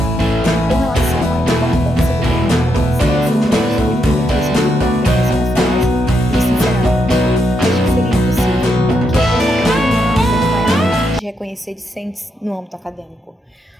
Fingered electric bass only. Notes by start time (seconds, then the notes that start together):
Already playing: A1
0.20 A1
0.44 A1
0.97 E1
1.21 E1
1.46 E1
1.73 E1
1.99 E1
2.25 E1
2.49 E1
2.76 E1
3.01 D2
3.52 A2
4.04 D2
4.29 D2
4.54 D2
5.06 B1
5.31 B1
5.57 B1
5.83 B1
6.09 B1
6.34 B1
6.59 B1
6.85 B1
7.11 B1
7.60 F#2
8.13 B1
8.38 B1
8.62 B1
9.14 A1
9.39 A2
9.64 A1
9.90 A1
10.16 A1
10.41 A1
10.67 F#2
10.92 A1